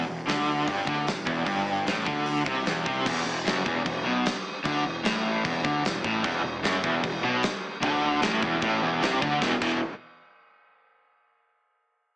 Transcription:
0.07 E1 E2
0.27 D2 D3, snare, open hi-hat
0.66 G1 G2, kick, open hi-hat
0.85 D2 D3, kick
1.07 E1 E2, snare, open hi-hat
1.26 E1 E2, kick
1.46 G1 G2, kick, open hi-hat
1.85 A1 A2, snare, open hi-hat
2.06 D2 D3, kick
2.26 open hi-hat
2.45 C2 C3, kick
2.66 E1 E2, snare, open hi-hat
2.85 C2 C3, kick
3.05 E1 E2, kick, crash
3.25 E1 E2
3.45 F#1 F#2, snare, crash
3.65 E1 E2, kick
3.85 E1 E2, kick, crash
4.05 B1 B2
4.26 snare, crash
4.64 D2 D3, kick, crash
4.84 E1 E2
5.04 A1 A2, snare, crash
5.44 E1 E2, kick, crash
5.64 D2 D3, kick
5.84 E1 E2, snare, crash
6.04 A1 A2, kick
6.24 E1 E2, kick, crash
6.44 E1 E2
6.63 F#1 F#2, snare, crash
6.84 E1 E2, kick
7.04 E1 E2, kick, crash
7.23 B1 B2
7.43 snare, crash
7.81 D2 D3, kick, crash
8.22 A1 A2, snare, crash
8.42 E1 E2, kick
8.61 A1 A2, kick, crash
8.81 E1 E2
9.01 C2 C3, snare, crash
9.21 D2 D3, kick
9.40 E1 E2 B2 E3, kick, snare
9.61 E1 E2 B2 E3, kick, crash

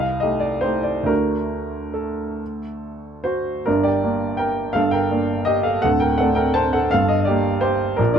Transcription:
Already playing: C2 D#5
0.00 F5
0.20 A3 D#4 G4 D#5
0.40 D5
0.61 A3 D#4 G4 C5
0.83 D5
1.03 D2 A3 D4 F#4 A#4
1.94 A4
3.24 F#4 C5
3.66 G1 G2 D4 A#4
3.83 G4 D5
4.03 A#3 D4
4.37 A#4 G5
4.73 G1 G2 A4 F5
4.91 A#4 G5
5.11 A#3 D4
5.45 G4 D#5
5.63 A4 F5
5.82 D1 D2 A4 F#5
6.00 A#4 G5
6.18 A3 C4 D4 A4 F#5
6.35 A#4 G5
6.54 C5 A5
6.73 A4 F#5
6.91 G1 G2 A4 F5
7.08 D#5
7.20 D#5
7.25 G3 D4 G4 D5
7.29 A#3
7.61 G4 C5
7.97 A#1 A#2 D4 A#4
8.14 D5

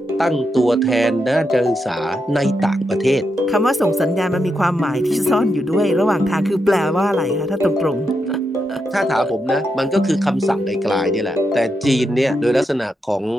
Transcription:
Already playing: B4 C5
0.09 D4 G4
0.25 B4 E5
0.41 G4
0.56 C4 A4
0.72 C4
0.88 C5
1.03 C5 D5
1.19 E5
1.35 D5
1.50 G4 E5
1.66 E5 F#5
1.97 G4 C5
2.13 E5 A5
2.28 C5
2.44 G3 D5
2.60 G3
2.91 G4 A4
3.06 B4
3.22 G4
3.38 D4 B4
3.53 G4 A4
3.84 D4 G4 B4 D5
4.01 B4 E5
4.16 G4
4.32 D3 A4
4.47 D3
4.79 D4 E4
4.94 F#4
5.11 D4
5.26 A3 F#4
5.42 D4 E4
5.73 A3 D4 F#4 A4
5.89 F#4 B4
6.05 D4
6.20 G3 E4
6.35 G3
6.66 G4 A4
6.82 B4
6.98 G4
7.13 D4 B4
7.30 A4
7.60 D4 G4 B4 D5
7.76 B4 E5
7.91 G4
8.07 C4 A4
8.23 C4
8.55 C5 D5
8.70 E5
8.86 C5
9.02 G4 E5
9.17 C5 D5
9.49 G4 C5 E5 G5
9.64 E5 A5
9.80 C5
9.95 G3 D5
10.11 G3
10.42 G4 A4
10.58 B4
10.74 G4
10.89 D4 B4
11.05 G4 A4
11.36 D4 G4 B4 D5
11.52 B4 E5
11.68 G4
11.83 D3 A4
11.99 D3
12.30 D4 E4
12.45 F#4

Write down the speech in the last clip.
ตั้งตัวแทนด้านการศึกษาในต่างประเทศคำว่าส่งสัญญาณมันมีความหมายที่ซ่อนอยู่ด้วย ระหว่างทางคือแปลว่าอะไรคะถ้าตรงๆถ้าถามผมนะ มันก็คือคำสั่งไกลๆนี่แหละ แต่จีนเนี่ยโดยลักษณะของ